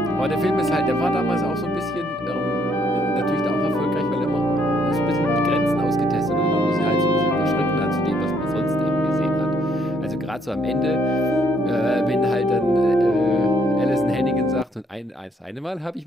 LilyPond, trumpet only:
\new Staff \with { instrumentName = "Trumpet" } { \time 4/4 \key bes \mixolydian \tempo 4 = 116 g'2. d''4 | \key c \minor d''4 g''4 d''4 b'4 | \tuplet 3/2 { g'4 aes'8~ aes'8 bes'4 } d''4 r4 | c''4 c''4 g'4. f'8 |
ees'2.~ ees'8 r8 | g''2 g''4 g''4 | g''4 g''2 g''4 | }